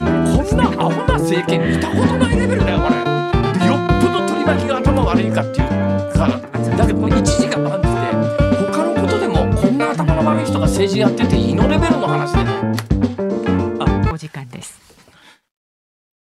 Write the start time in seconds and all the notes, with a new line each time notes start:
0.06 E2 G3 B3 D4 E4 G4 B4, closed hi-hat
0.23 closed hi-hat
0.34 D4, kick, closed hi-hat
0.51 E2 F#3 B3 D4 E4, muted clean electric guitar stroke, kick, closed hi-hat
0.58 G3
0.63 E3, snare
0.80 E3, muted clean electric guitar stroke, closed hi-hat
0.90 D4 G4 B4, snare, closed hi-hat
1.07 D3, muted clean electric guitar stroke, kick, closed hi-hat
1.18 E3, muted clean electric guitar stroke
1.35 D4 G4 B4
1.47 E3 F3 B3 D4 E4, muted clean electric guitar stroke
1.54 G3
1.63 E2, muted clean electric guitar stroke
1.75 muted clean electric guitar stroke
1.92 G2, muted clean electric guitar stroke
2.03 E2 D4 G4 B4, snare
2.20 F#2, muted clean electric guitar stroke, snare
2.31 G2 A3 A#3 D4 F4, kick, crash
2.49 closed hi-hat
2.59 G2 A#3 D4 F4 A4, kick, closed hi-hat
2.77 F4, kick, closed hi-hat
2.88 D3, muted clean electric guitar stroke, snare
3.04 D3 F4, muted clean electric guitar stroke, closed hi-hat
3.17 snare, closed hi-hat
3.33 A#2 A#3 F4 G4 A4, kick, closed hi-hat
3.43 A2 A3 E4 G4 G#4, closed hi-hat
3.55 A#3 F4 A4
3.60 A2 F4, closed hi-hat
3.73 muted clean electric guitar stroke, snare, closed hi-hat
3.89 G2 F4, muted clean electric guitar stroke, kick, snare, closed hi-hat
4.01 muted clean electric guitar stroke, snare
4.18 G3, muted clean electric guitar stroke, closed hi-hat
4.29 A3 A#3 D4 G4, open hi-hat
4.46 F#2 A#3 F4 A4, snare, closed hi-hat
4.56 A3 A#3 D4 F4, closed hi-hat
4.74 C4, closed hi-hat
4.86 G2 A#3 F4 A4, kick, closed hi-hat
5.02 A#3, kick, closed hi-hat
5.12 A2 A3, muted clean electric guitar stroke, snare
5.29 C4, muted clean electric guitar stroke, closed hi-hat
5.42 closed hi-hat
5.58 A#3 D4 F4 A4, kick, closed hi-hat
5.70 G2 A3 E4 G#4, closed hi-hat
5.81 A#3 F4 A4
5.88 snare
5.98 muted clean electric guitar stroke, closed hi-hat
6.15 G2, muted clean electric guitar stroke, kick, closed hi-hat
6.27 muted clean electric guitar stroke, snare
6.43 muted clean electric guitar stroke
6.54 A#2 A3 A#3 D4 F4, open hi-hat
6.71 F#2 A#3 F4 A4, snare, closed hi-hat
6.81 G2 A3 A#3 D4 E4, kick, closed hi-hat
6.99 closed hi-hat
7.10 G2 A#3 C4 F4 A4, kick, closed hi-hat
7.27 D4, kick, closed hi-hat
7.38 D3, muted clean electric guitar stroke, snare
7.55 D3 D4, muted clean electric guitar stroke, closed hi-hat
7.66 snare, closed hi-hat
7.83 A#2 A#3 F4 A4, kick, closed hi-hat
7.93 A2 A#3 F4 G4 A4, closed hi-hat
8.11 A2 D4, closed hi-hat
8.22 muted clean electric guitar stroke, snare, closed hi-hat
8.38 G2 D4, muted clean electric guitar stroke, kick, snare, closed hi-hat
8.51 muted clean electric guitar stroke, snare
8.68 G3, muted clean electric guitar stroke
8.78 A3 A#3 D4 G4, open hi-hat
8.95 F#2 A#3 F4 A4, snare, closed hi-hat
9.06 A3 A#3 C4 D4 F4, closed hi-hat
9.23 A#3, closed hi-hat
9.35 G2 A#3 F4 A4, kick, closed hi-hat
9.51 A3, kick, closed hi-hat
9.62 G3, muted clean electric guitar stroke, snare
9.80 A#3, muted clean electric guitar stroke, closed hi-hat
9.91 snare, closed hi-hat
10.07 A#3 C4 F4 A4, kick, closed hi-hat
10.19 A2 A#3 F4 A4, closed hi-hat
10.38 snare
10.48 G2, muted clean electric guitar stroke, closed hi-hat
10.65 G2, muted clean electric guitar stroke, kick, closed hi-hat
10.76 G3, muted clean electric guitar stroke
10.93 C3, muted clean electric guitar stroke
11.04 A3 A#3 D4 F4, snare
11.20 F#2 A#3 F4 A4, snare
11.32 G2 A3 A#3 D4 F4, kick, closed hi-hat
11.50 closed hi-hat
11.60 G2 A#3 D4 F4 A4, kick, closed hi-hat
11.78 F4, kick, closed hi-hat
11.89 D3, muted clean electric guitar stroke, snare
12.06 D3 F4, muted clean electric guitar stroke, closed hi-hat
12.18 snare, closed hi-hat
12.34 A#2 A#3 F4 G4 A4, kick, closed hi-hat
12.44 A2 A3 E4 G4 G#4, closed hi-hat
12.55 A#3 F4 A4
12.62 A2
12.74 muted clean electric guitar stroke, snare, closed hi-hat
12.90 G2, muted clean electric guitar stroke, kick, snare, closed hi-hat
13.01 muted clean electric guitar stroke, snare
13.18 G3, muted clean electric guitar stroke, closed hi-hat
13.30 A3 A#3 D4 F4, open hi-hat
13.46 F#2 A#3 F4 A4, snare, closed hi-hat
13.58 A3 A#3 D4 F4, closed hi-hat
13.75 closed hi-hat
13.86 G2 A#3 F4 G4 A4, kick, closed hi-hat
14.03 A4, kick, closed hi-hat